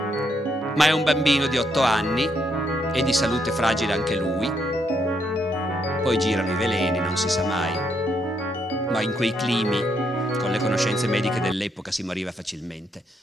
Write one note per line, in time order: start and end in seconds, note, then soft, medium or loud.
0.00 0.98 G#2 medium
0.00 0.18 G#4 medium
0.12 0.25 C#3 medium
0.12 0.24 F#4 medium
0.12 0.34 B4 medium
0.28 0.40 F#4 soft
0.28 0.50 G#4 medium
0.28 0.50 C#5 medium
0.45 0.65 C#4 medium
0.45 0.56 F#4 soft
0.45 0.66 F#5 medium
0.60 0.73 C#3 medium
0.60 0.81 D#4 medium
0.60 0.72 F#4 soft
0.77 0.89 C#4 medium
0.77 0.88 F#4 soft
0.77 0.97 B4 medium
0.92 1.13 B4 medium
0.92 1.13 F#5 medium
1.08 4.79 E2 medium
1.08 1.29 C#4 medium
1.08 1.19 G#4 soft
1.08 1.29 C#5 medium
1.24 1.36 C#4 medium
1.24 1.35 G#4 soft
1.24 1.45 B4 medium
1.39 1.52 B3 medium
1.39 1.51 G#4 soft
1.39 1.60 G#4 medium
1.56 1.67 G#4 medium
1.56 1.76 B4 medium
1.56 1.76 C#5 medium
1.71 1.84 G#3 medium
1.71 1.92 D#4 medium
1.71 1.83 G#4 medium
1.71 1.92 E5 medium
1.87 2.00 E3 medium
1.87 1.98 G#4 medium
1.87 2.08 G#4 medium
2.03 2.16 C#3 medium
2.03 2.14 G#4 medium
2.03 2.24 B4 medium
2.18 2.30 G#4 medium
2.18 2.40 G#4 medium
2.18 2.40 C#5 medium
2.35 2.56 C#4 medium
2.35 2.46 G#4 medium
2.35 2.56 E5 medium
2.51 2.63 C#3 medium
2.51 2.72 D#4 medium
2.51 2.62 G#4 medium
2.67 2.79 C#4 medium
2.67 2.78 G#4 medium
2.67 2.88 B4 medium
2.82 2.94 G#4 medium
2.82 3.04 B4 medium
2.82 3.03 E5 medium
2.98 3.19 C#4 medium
2.98 3.09 G#4 medium
2.98 3.19 C#5 medium
3.14 3.27 C#4 medium
3.14 3.26 G#4 medium
3.14 3.35 B4 medium
3.30 3.42 B3 medium
3.30 3.41 G#4 medium
3.30 3.51 G#4 medium
3.46 3.57 G#4 medium
3.46 3.67 B4 medium
3.46 3.67 C#5 medium
3.62 3.74 G#3 medium
3.62 3.83 D#4 medium
3.62 3.73 G#4 medium
3.62 3.83 E5 medium
3.78 3.90 E3 medium
3.78 3.99 G#4 medium
3.78 3.89 G#4 medium
3.93 4.06 C#3 medium
3.93 4.05 G#4 medium
3.93 4.14 B4 medium
4.09 4.30 G#4 medium
4.09 4.21 G#4 medium
4.09 4.30 C#5 medium
4.24 4.46 C#4 medium
4.24 4.37 G#4 soft
4.24 4.46 E5 medium
4.41 4.53 C#3 medium
4.41 4.62 D#4 medium
4.41 4.53 G#4 soft
4.57 4.69 C#4 medium
4.57 4.69 G#4 soft
4.57 4.78 B4 medium
4.73 4.94 B4 medium
4.73 4.94 E5 medium
4.88 8.60 F#2 medium
4.88 5.10 C#4 medium
4.88 5.00 A4 soft
4.88 5.10 D#5 medium
5.05 5.17 C#4 medium
5.05 5.16 A4 soft
5.05 5.26 A4 medium
5.20 5.33 A3 medium
5.20 5.41 A4 medium
5.20 5.32 A4 soft
5.36 5.48 A4 medium
5.36 5.57 D#5 medium
5.52 5.65 F#3 medium
5.52 5.73 D#4 medium
5.52 5.64 A4 soft
5.52 5.73 F#5 medium
5.68 5.80 E3 medium
5.68 5.89 F#4 medium
5.68 5.80 A4 medium
5.84 5.96 C#3 medium
5.84 5.96 A4 medium
5.84 6.05 C#5 medium
5.99 6.20 A4 medium
5.99 6.11 A4 medium
5.99 6.21 C#5 medium
6.15 6.37 C#4 medium
6.15 6.27 A4 medium
6.15 6.36 F#5 medium
6.32 6.53 D#4 medium
6.32 6.43 A4 medium
6.47 6.60 C#4 medium
6.47 6.59 A4 medium
6.47 6.68 C#5 medium
6.63 6.75 A4 medium
6.63 6.84 A4 medium
6.63 6.84 F#5 medium
6.78 7.00 C#4 medium
6.78 6.91 A4 medium
6.78 7.00 D#5 medium
6.95 7.08 C#4 medium
6.95 7.16 A4 medium
6.95 7.07 A4 medium
7.11 7.23 A3 medium
7.11 7.32 A4 medium
7.11 7.23 A4 medium
7.27 7.38 A4 medium
7.27 7.48 D#5 medium
7.43 7.55 F#3 medium
7.43 7.64 D#4 medium
7.43 7.54 A4 medium
7.43 7.64 F#5 medium
7.59 7.71 E3 medium
7.59 7.80 F#4 medium
7.59 7.70 A4 medium
7.75 7.87 C#3 medium
7.75 7.86 A4 medium
7.75 7.95 C#5 medium
7.90 8.11 A4 medium
7.90 8.02 A4 medium
7.90 8.11 C#5 medium
8.07 8.27 C#4 medium
8.07 8.18 A4 medium
8.07 8.27 F#5 medium
8.23 8.43 D#4 medium
8.23 8.34 A4 soft
8.38 8.50 C#4 medium
8.38 8.49 A4 soft
8.38 8.59 C#5 medium
8.55 8.75 A4 medium
8.55 8.75 F#5 medium
8.70 11.52 B2 medium
8.70 8.91 C#4 medium
8.70 8.81 G#4 soft
8.70 8.91 C#5 medium
8.86 8.98 C#4 medium
8.86 8.97 G#4 soft
8.86 9.07 B4 medium
9.02 9.22 G#4 medium
9.02 9.13 G#4 medium
9.18 9.29 G#4 medium
9.18 9.38 C#5 medium
9.33 9.46 G#3 medium
9.33 9.44 G#4 medium
9.33 9.54 F#5 medium
9.49 9.62 F#3 medium
9.49 9.61 G#4 medium
9.49 9.70 G#4 medium
9.65 9.78 C#3 medium
9.65 9.77 G#4 medium
9.65 9.86 B4 medium
9.82 10.02 G#4 medium
9.82 9.93 G#4 medium
9.82 10.02 C#5 medium
9.96 10.18 C#4 medium
9.96 10.08 G#4 medium
9.96 10.17 F#5 medium
10.13 10.34 D#4 medium
10.13 10.24 G#4 medium
10.29 10.41 C#4 medium
10.29 10.40 G#4 medium
10.29 10.49 B4 medium
10.45 10.56 G#4 medium
10.45 10.65 B4 medium
10.45 10.65 F#5 medium
10.60 10.81 C#4 medium
10.60 10.71 G#4 medium
10.60 10.81 C#5 medium
10.76 10.88 C#4 medium
10.76 10.87 G#4 medium
10.76 10.97 B4 medium
10.92 11.03 G#4 medium
10.92 11.13 G#4 medium
11.08 11.19 G#4 medium
11.08 11.29 C#5 medium
11.24 11.36 G#3 medium
11.24 11.35 G#4 medium
11.24 11.45 F#5 medium
11.40 11.52 F#3 medium
11.40 11.51 G#4 medium
11.40 11.52 G#4 medium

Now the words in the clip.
Ma è un bambino di 8 anni e di salute fragile anche lui. Poi girano i veleni, non si sa mai, ma in quei climi, con le conoscenze mediche dell'epoca, si moriva facilmente.